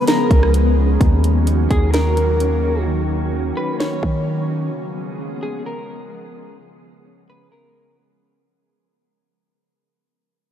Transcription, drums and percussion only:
0, 0, Header, 1, 2, 480
1, 0, Start_track
1, 0, Key_signature, -6, "minor"
1, 0, Tempo, 465116
1, 1039, Time_signature, 4, 2, 24, 8
1, 10853, End_track
2, 0, Start_track
2, 0, Title_t, "Drums"
2, 77, Note_on_c, 9, 42, 73
2, 85, Note_on_c, 9, 38, 118
2, 180, Note_off_c, 9, 42, 0
2, 188, Note_off_c, 9, 38, 0
2, 317, Note_on_c, 9, 36, 101
2, 320, Note_on_c, 9, 42, 73
2, 420, Note_off_c, 9, 36, 0
2, 423, Note_off_c, 9, 42, 0
2, 444, Note_on_c, 9, 37, 106
2, 547, Note_off_c, 9, 37, 0
2, 559, Note_on_c, 9, 42, 90
2, 662, Note_off_c, 9, 42, 0
2, 1039, Note_on_c, 9, 36, 113
2, 1040, Note_on_c, 9, 42, 73
2, 1142, Note_off_c, 9, 36, 0
2, 1143, Note_off_c, 9, 42, 0
2, 1281, Note_on_c, 9, 42, 74
2, 1384, Note_off_c, 9, 42, 0
2, 1518, Note_on_c, 9, 42, 81
2, 1621, Note_off_c, 9, 42, 0
2, 1760, Note_on_c, 9, 36, 98
2, 1761, Note_on_c, 9, 42, 71
2, 1864, Note_off_c, 9, 36, 0
2, 1864, Note_off_c, 9, 42, 0
2, 1998, Note_on_c, 9, 42, 73
2, 2005, Note_on_c, 9, 38, 121
2, 2101, Note_off_c, 9, 42, 0
2, 2109, Note_off_c, 9, 38, 0
2, 2241, Note_on_c, 9, 42, 73
2, 2344, Note_off_c, 9, 42, 0
2, 2480, Note_on_c, 9, 42, 84
2, 2583, Note_off_c, 9, 42, 0
2, 3926, Note_on_c, 9, 38, 117
2, 4029, Note_off_c, 9, 38, 0
2, 4158, Note_on_c, 9, 36, 93
2, 4261, Note_off_c, 9, 36, 0
2, 10853, End_track
0, 0, End_of_file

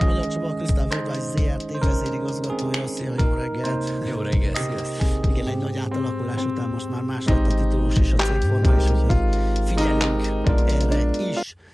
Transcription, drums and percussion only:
0, 0, Header, 1, 2, 480
1, 0, Start_track
1, 0, Key_signature, -4, "major"
1, 0, Tempo, 909091
1, 7, Time_signature, 4, 2, 24, 8
1, 6035, End_track
2, 0, Start_track
2, 0, Title_t, "Drums"
2, 6, Note_on_c, 9, 36, 105
2, 8, Note_on_c, 9, 42, 59
2, 59, Note_off_c, 9, 36, 0
2, 60, Note_off_c, 9, 42, 0
2, 122, Note_on_c, 9, 42, 45
2, 175, Note_off_c, 9, 42, 0
2, 361, Note_on_c, 9, 42, 47
2, 365, Note_on_c, 9, 36, 93
2, 414, Note_off_c, 9, 42, 0
2, 418, Note_off_c, 9, 36, 0
2, 484, Note_on_c, 9, 42, 73
2, 488, Note_on_c, 9, 26, 104
2, 536, Note_off_c, 9, 42, 0
2, 541, Note_off_c, 9, 26, 0
2, 605, Note_on_c, 9, 42, 44
2, 657, Note_off_c, 9, 42, 0
2, 726, Note_on_c, 9, 36, 78
2, 728, Note_on_c, 9, 42, 63
2, 779, Note_off_c, 9, 36, 0
2, 781, Note_off_c, 9, 42, 0
2, 846, Note_on_c, 9, 42, 52
2, 899, Note_off_c, 9, 42, 0
2, 966, Note_on_c, 9, 36, 76
2, 969, Note_on_c, 9, 42, 60
2, 1019, Note_off_c, 9, 36, 0
2, 1022, Note_off_c, 9, 42, 0
2, 1087, Note_on_c, 9, 42, 42
2, 1140, Note_off_c, 9, 42, 0
2, 1206, Note_on_c, 9, 42, 39
2, 1259, Note_off_c, 9, 42, 0
2, 1287, Note_on_c, 9, 42, 53
2, 1340, Note_off_c, 9, 42, 0
2, 1366, Note_on_c, 9, 42, 68
2, 1419, Note_off_c, 9, 42, 0
2, 1446, Note_on_c, 9, 42, 61
2, 1448, Note_on_c, 9, 26, 99
2, 1499, Note_off_c, 9, 42, 0
2, 1501, Note_off_c, 9, 26, 0
2, 1569, Note_on_c, 9, 42, 47
2, 1621, Note_off_c, 9, 42, 0
2, 1687, Note_on_c, 9, 36, 97
2, 1689, Note_on_c, 9, 42, 66
2, 1739, Note_off_c, 9, 36, 0
2, 1741, Note_off_c, 9, 42, 0
2, 1928, Note_on_c, 9, 42, 60
2, 1980, Note_off_c, 9, 42, 0
2, 2044, Note_on_c, 9, 42, 45
2, 2097, Note_off_c, 9, 42, 0
2, 2283, Note_on_c, 9, 42, 48
2, 2287, Note_on_c, 9, 36, 98
2, 2336, Note_off_c, 9, 42, 0
2, 2340, Note_off_c, 9, 36, 0
2, 2405, Note_on_c, 9, 42, 70
2, 2410, Note_on_c, 9, 26, 103
2, 2458, Note_off_c, 9, 42, 0
2, 2463, Note_off_c, 9, 26, 0
2, 2526, Note_on_c, 9, 42, 45
2, 2579, Note_off_c, 9, 42, 0
2, 2647, Note_on_c, 9, 36, 82
2, 2648, Note_on_c, 9, 42, 61
2, 2700, Note_off_c, 9, 36, 0
2, 2701, Note_off_c, 9, 42, 0
2, 2767, Note_on_c, 9, 36, 88
2, 2767, Note_on_c, 9, 42, 49
2, 2820, Note_off_c, 9, 36, 0
2, 2820, Note_off_c, 9, 42, 0
2, 3845, Note_on_c, 9, 42, 65
2, 3846, Note_on_c, 9, 36, 108
2, 3898, Note_off_c, 9, 42, 0
2, 3899, Note_off_c, 9, 36, 0
2, 3963, Note_on_c, 9, 42, 51
2, 4016, Note_off_c, 9, 42, 0
2, 4202, Note_on_c, 9, 42, 52
2, 4206, Note_on_c, 9, 36, 114
2, 4255, Note_off_c, 9, 42, 0
2, 4259, Note_off_c, 9, 36, 0
2, 4326, Note_on_c, 9, 42, 75
2, 4331, Note_on_c, 9, 39, 111
2, 4379, Note_off_c, 9, 42, 0
2, 4383, Note_off_c, 9, 39, 0
2, 4445, Note_on_c, 9, 42, 51
2, 4497, Note_off_c, 9, 42, 0
2, 4566, Note_on_c, 9, 36, 89
2, 4568, Note_on_c, 9, 42, 68
2, 4619, Note_off_c, 9, 36, 0
2, 4621, Note_off_c, 9, 42, 0
2, 4686, Note_on_c, 9, 42, 57
2, 4739, Note_off_c, 9, 42, 0
2, 4806, Note_on_c, 9, 36, 86
2, 4810, Note_on_c, 9, 42, 63
2, 4859, Note_off_c, 9, 36, 0
2, 4863, Note_off_c, 9, 42, 0
2, 4926, Note_on_c, 9, 42, 45
2, 4979, Note_off_c, 9, 42, 0
2, 5047, Note_on_c, 9, 42, 68
2, 5100, Note_off_c, 9, 42, 0
2, 5165, Note_on_c, 9, 42, 82
2, 5218, Note_off_c, 9, 42, 0
2, 5286, Note_on_c, 9, 42, 62
2, 5288, Note_on_c, 9, 39, 107
2, 5339, Note_off_c, 9, 42, 0
2, 5341, Note_off_c, 9, 39, 0
2, 5408, Note_on_c, 9, 42, 54
2, 5461, Note_off_c, 9, 42, 0
2, 5526, Note_on_c, 9, 36, 111
2, 5527, Note_on_c, 9, 42, 48
2, 5579, Note_off_c, 9, 36, 0
2, 5579, Note_off_c, 9, 42, 0
2, 5587, Note_on_c, 9, 42, 57
2, 5639, Note_off_c, 9, 42, 0
2, 5647, Note_on_c, 9, 42, 70
2, 5699, Note_off_c, 9, 42, 0
2, 5706, Note_on_c, 9, 42, 77
2, 5758, Note_off_c, 9, 42, 0
2, 5765, Note_on_c, 9, 42, 64
2, 5818, Note_off_c, 9, 42, 0
2, 5882, Note_on_c, 9, 42, 49
2, 5935, Note_off_c, 9, 42, 0
2, 6035, End_track
0, 0, End_of_file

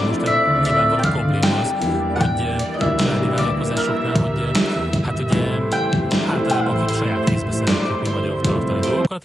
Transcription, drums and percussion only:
0, 0, Header, 1, 2, 480
1, 0, Start_track
1, 0, Tempo, 779221
1, 1359, Time_signature, 4, 2, 24, 8
1, 5588, End_track
2, 0, Start_track
2, 0, Title_t, "Drums"
2, 161, Note_on_c, 9, 42, 68
2, 222, Note_off_c, 9, 42, 0
2, 401, Note_on_c, 9, 42, 75
2, 463, Note_off_c, 9, 42, 0
2, 637, Note_on_c, 9, 42, 77
2, 639, Note_on_c, 9, 36, 107
2, 699, Note_off_c, 9, 42, 0
2, 701, Note_off_c, 9, 36, 0
2, 878, Note_on_c, 9, 42, 78
2, 882, Note_on_c, 9, 38, 121
2, 940, Note_off_c, 9, 42, 0
2, 944, Note_off_c, 9, 38, 0
2, 1118, Note_on_c, 9, 42, 65
2, 1180, Note_off_c, 9, 42, 0
2, 1359, Note_on_c, 9, 36, 117
2, 1360, Note_on_c, 9, 42, 75
2, 1421, Note_off_c, 9, 36, 0
2, 1421, Note_off_c, 9, 42, 0
2, 1598, Note_on_c, 9, 42, 78
2, 1660, Note_off_c, 9, 42, 0
2, 1731, Note_on_c, 9, 36, 88
2, 1792, Note_off_c, 9, 36, 0
2, 1840, Note_on_c, 9, 42, 73
2, 1845, Note_on_c, 9, 38, 101
2, 1902, Note_off_c, 9, 42, 0
2, 1907, Note_off_c, 9, 38, 0
2, 2081, Note_on_c, 9, 42, 71
2, 2142, Note_off_c, 9, 42, 0
2, 2321, Note_on_c, 9, 42, 72
2, 2382, Note_off_c, 9, 42, 0
2, 2559, Note_on_c, 9, 36, 103
2, 2560, Note_on_c, 9, 42, 78
2, 2621, Note_off_c, 9, 36, 0
2, 2622, Note_off_c, 9, 42, 0
2, 2801, Note_on_c, 9, 42, 77
2, 2805, Note_on_c, 9, 38, 119
2, 2863, Note_off_c, 9, 42, 0
2, 2867, Note_off_c, 9, 38, 0
2, 3039, Note_on_c, 9, 36, 88
2, 3040, Note_on_c, 9, 42, 69
2, 3101, Note_off_c, 9, 36, 0
2, 3101, Note_off_c, 9, 42, 0
2, 3280, Note_on_c, 9, 36, 114
2, 3280, Note_on_c, 9, 42, 73
2, 3341, Note_off_c, 9, 36, 0
2, 3342, Note_off_c, 9, 42, 0
2, 3521, Note_on_c, 9, 42, 77
2, 3583, Note_off_c, 9, 42, 0
2, 3652, Note_on_c, 9, 36, 88
2, 3713, Note_off_c, 9, 36, 0
2, 3763, Note_on_c, 9, 42, 74
2, 3768, Note_on_c, 9, 38, 101
2, 3825, Note_off_c, 9, 42, 0
2, 3830, Note_off_c, 9, 38, 0
2, 4002, Note_on_c, 9, 42, 70
2, 4064, Note_off_c, 9, 42, 0
2, 4241, Note_on_c, 9, 42, 72
2, 4303, Note_off_c, 9, 42, 0
2, 4480, Note_on_c, 9, 42, 81
2, 4481, Note_on_c, 9, 36, 110
2, 4542, Note_off_c, 9, 42, 0
2, 4543, Note_off_c, 9, 36, 0
2, 4724, Note_on_c, 9, 42, 74
2, 4728, Note_on_c, 9, 38, 124
2, 4785, Note_off_c, 9, 42, 0
2, 4789, Note_off_c, 9, 38, 0
2, 4962, Note_on_c, 9, 42, 67
2, 5023, Note_off_c, 9, 42, 0
2, 5202, Note_on_c, 9, 36, 116
2, 5203, Note_on_c, 9, 42, 74
2, 5264, Note_off_c, 9, 36, 0
2, 5264, Note_off_c, 9, 42, 0
2, 5441, Note_on_c, 9, 42, 79
2, 5502, Note_off_c, 9, 42, 0
2, 5588, End_track
0, 0, End_of_file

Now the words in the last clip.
Na most egy nyilvánvaló probléma az, hogy a családi vállalkozásoknál, hogy hát ugye általában saját kézbe szeretjük mi magyarok tartani a dolgokat.